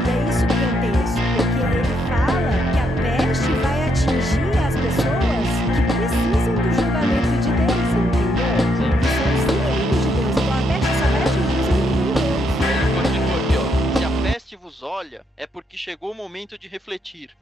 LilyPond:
<<
  \new Staff \with { instrumentName = "Clean electric guitar" } { \time 4/4 \key c \mixolydian \tempo 4 = 134 <bes, f bes c'>8 c'8 bes8 bes,8 f8 c'8 bes8 c'8 | f,8 c'8 a8 c8 e8 c'8 a8 c'8 | f,8 c'8 a8 c8 e8 c'8 a8 bes,8 | bes,8 c'8 bes8 bes,8 f8 c'8 bes8 c'8 |
bes,8 c'8 bes8 bes,8 f8 c'8 bes8 c'8 | <c e a e' g'>1 | <c e a e' g'>1 | <c e a e' g'>1 | }
  \new Staff \with { instrumentName = "Overdriven electric guitar" } { \clef bass \time 4/4 \key c \mixolydian <bes, f>8 <bes, f>8 <bes, f bes>8 <bes, f>8 <bes, f>8 <bes, f bes>8 <bes, f>8 <bes, f>8 | <f, c f>8 <f, c>8 <f, c>8 <f, c f>8 <f, c>8 <f, c>8 <f, c>8 <f, c f>8 | <f, c>8 <f, c>8 <f, c f>8 <f, c>8 <f, c>8 <f, c f>8 <f, c>8 <bes, f bes>8 | <bes, f bes>8 <bes, f>8 <bes, f>8 <bes, f bes>8 <bes, f>8 <bes, f>8 <bes, f>8 <bes, f bes>8 |
<bes, f>8 <bes, f>8 <bes, f bes>8 <bes, f>8 <bes, f>8 <bes, f bes>8 <bes, f>8 <bes, f>8 | <c e g c' e'>4. <c e g c' e'>4. <c e g c' e'>4 | <c e g c' e'>4. <c e g c' e'>4. <c e g c' e'>4 | <c e g c' e'>4. <c e g c' e'>4. <c e g c' e'>4 | }
  \new Staff \with { instrumentName = "Picked electric bass" } { \clef bass \time 4/4 \key c \mixolydian bes,,8 bes,,8 bes,,8 bes,,8 bes,,8 bes,,8 bes,,8 g,,8 | f,,8 f,,8 f,,8 f,,8 f,,8 f,,8 f,,8 d,8 | f,,8 f,,8 f,,8 f,,8 f,,8 f,,8 a,,8 bes,,8 | bes,,8 bes,,8 bes,,8 bes,,8 bes,,8 bes,,8 bes,,8 g,8 |
bes,,8 bes,,8 bes,,8 bes,,8 bes,,8 bes,,8 bes,,8 d,8 | c,8 c,8 c,4 c,8 c,8 c,4 | c,8 c,8 c,8 c,8 c,4 c,8 c,8 | c,8 c,8 c,4 c,8 c,8 c,4 | }
  \new DrumStaff \with { instrumentName = "Drums" } \drummode { \time 4/4 <hho bd>8. bd16 <hho sn>4 <hho bd>4 <hho sn>8. bd16 | <hho bd>8. bd16 <hho sn>8 bd8 <hho bd>4 <hho sn>8. bd16 | <hho bd>8. bd16 <hho sn>8 bd8 <hho bd>4 <hho sn>8 bd8 | hho8. bd16 <hho sn>8 bd8 <hho bd>4 <hho sn>8. bd16 |
<hho bd>8. bd16 <hho sn>4 <hho bd>4 <hho sn>8. bd16 | <cymc bd>8 bd8 <hho sn>4 <hho bd>8 bd8 <hho sn>8. bd16 | <hho bd>8 bd8 <hho sn>4 <hho bd>8 bd8 <hho sn>8. bd16 | <hho bd>8 bd8 <hho sn>4 <hho bd>8 bd8 <hho sn>8. bd16 | }
>>